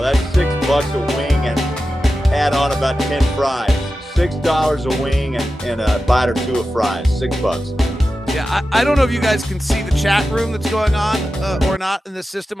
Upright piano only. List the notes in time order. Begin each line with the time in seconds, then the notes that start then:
Already playing: A3 D#4 F4 B4 G5
0.14 G4 D#5
0.34 D3 D4 G4 B4
0.61 D4 G4 B4
1.07 D4 G4 A4
1.29 D3 A3 C4 D4 F#4 C5
2.23 G2 D4 G4 B4
2.50 D4 G4 D5
2.98 D4 G4 B4
3.18 D4 G4 B4
3.67 D4 G4 B4
4.15 G2 B3 D4 G4 D5
5.85 B3 D4 G4 D5
6.06 E3 B3 E4 G4 E5
7.78 B3 E4 G4 E5
7.99 A2 A3 E4 G4 B4
8.06 C#5
9.69 A3 E4 G4 E5
9.90 D3 B3 D4 G4 D5
10.86 D3 A3 D4 F#4 D5
11.60 A3 D4 F#4 C5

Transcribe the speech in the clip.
That's six bucks a wing and add on about 10 fries. Six dollars a wing and, and a bite or two of fries. Six bucks. Yeah, I, I don't know if you guys can see the chat room that's going on uh, or not in the system.